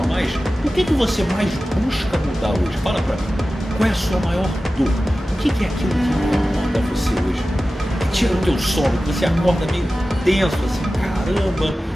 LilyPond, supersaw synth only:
\new Staff \with { instrumentName = "Supersaw synth" } { \time 4/4 \key a \phrygian \tempo 4 = 143 a'16 d''16 a'16 e''16 a'16 r16 a'16 a'16 a''16 a'16 a'16 bes''16 a'16 a''16 a'16 a'16 | a'16 a16 g'16 a16 a16 a'16 a16 a16 r16 a16 a16 e'16 a16 a16 a'16 a16 | a16 g'16 a16 a'16 a16 r16 a16 a16 d''16 a16 a16 d''16 a16 c''16 a16 a16 | e''16 a'16 d''16 a'16 a'16 e''16 a'16 a'16 r16 a'16 a'16 a'16 a'16 a'16 e''16 a'16 |
a'16 d''16 a'16 e''16 a'16 r16 a'16 a'16 e''16 a'16 a'16 e''16 a'16 c''16 a'16 a'16 | a'16 a16 g'16 a16 a16 a'16 a16 a16 r16 a16 a16 e'16 a16 a16 a'16 a16 | a16 g'16 a16 a'16 a16 r16 a16 a16 d''16 a16 a16 d''16 a16 c''16 a16 a16 | }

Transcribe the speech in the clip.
a mais, o que, que você mais busca mudar hoje? Fala para mim. Qual é a sua maior dor? O que, que é aquilo que incomoda você hoje? Que tira o teu sono, que você acorda meio tenso, assim, caramba,